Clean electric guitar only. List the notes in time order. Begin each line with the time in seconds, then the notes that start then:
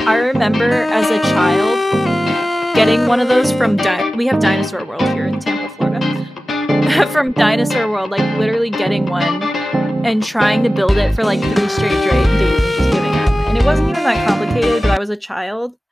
0.00 D#4 G4 C5
0.21 muted clean electric guitar stroke
0.35 muted clean electric guitar stroke
0.54 D#4 G4 C5
0.68 muted clean electric guitar stroke
0.89 muted clean electric guitar stroke
1.02 D#4 G4 D5
1.22 D#4 G4 D5
1.36 D#4 G4 C5
1.71 muted clean electric guitar stroke
1.92 muted clean electric guitar stroke
2.06 muted clean electric guitar stroke
2.27 D#4 G4 C5
2.41 muted clean electric guitar stroke
2.62 muted clean electric guitar stroke
2.75 D#4 G4 C5
2.95 muted clean electric guitar stroke
3.09 muted clean electric guitar stroke
3.30 D#4 G4 C5
3.44 muted clean electric guitar stroke
3.64 muted clean electric guitar stroke
3.78 D#4 G4 D5
3.99 D#4 G4 D5
4.13 muted clean electric guitar stroke
4.33 muted clean electric guitar stroke
4.45 D#4 G4 C5
4.66 muted clean electric guitar stroke
4.79 muted clean electric guitar stroke
4.99 D#4 G4 C5
5.13 muted clean electric guitar stroke
5.33 muted clean electric guitar stroke
5.46 D4 G#4 C5
5.67 muted clean electric guitar stroke
5.81 muted clean electric guitar stroke
6.01 D4 G#4 C5
6.16 muted clean electric guitar stroke
6.37 muted clean electric guitar stroke
6.49 D4 G#4 D5
6.69 D4 G#4 D5
6.82 D4 G#4 C5
7.17 muted clean electric guitar stroke
7.36 muted clean electric guitar stroke
7.51 muted clean electric guitar stroke
7.70 D4 G#4 C5
7.84 muted clean electric guitar stroke
8.05 muted clean electric guitar stroke
8.18 D4 G#4 C5
8.39 muted clean electric guitar stroke
8.53 muted clean electric guitar stroke
8.73 D4 G#4 C5
8.86 muted clean electric guitar stroke
9.07 muted clean electric guitar stroke
9.20 D4 G#4 D5
9.41 D4 G#4 D5
9.54 D4 G#4 C5
9.89 muted clean electric guitar stroke
10.08 muted clean electric guitar stroke
10.21 muted clean electric guitar stroke
10.41 D4 G#4 C5
10.57 muted clean electric guitar stroke
10.76 muted clean electric guitar stroke
10.90 D#4 G4 C5
11.09 muted clean electric guitar stroke
11.23 muted clean electric guitar stroke
11.42 D#4 G4 C5
11.56 muted clean electric guitar stroke
11.77 muted clean electric guitar stroke
11.90 D#4 G4 D5
12.10 D#4 G4 D5
12.24 D#4 G4 C5
12.57 muted clean electric guitar stroke
12.78 muted clean electric guitar stroke
12.92 muted clean electric guitar stroke
13.13 D#4 G4 C5
13.26 muted clean electric guitar stroke
13.47 muted clean electric guitar stroke
13.60 D#4 G4 C5
13.81 muted clean electric guitar stroke
13.94 muted clean electric guitar stroke
14.14 D#4 G4 C5
14.28 muted clean electric guitar stroke
14.48 muted clean electric guitar stroke
14.62 D#4 G4 D5
14.83 D#4 G4 D5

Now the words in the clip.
I remember as a child getting one of those from Di- we have Dinosaur World here in Tampa, Florida. from Dinosaur World, like literally getting one and trying to build it for like three straight dra- days and just giving up. And it wasn't even that complicated, but I was a child.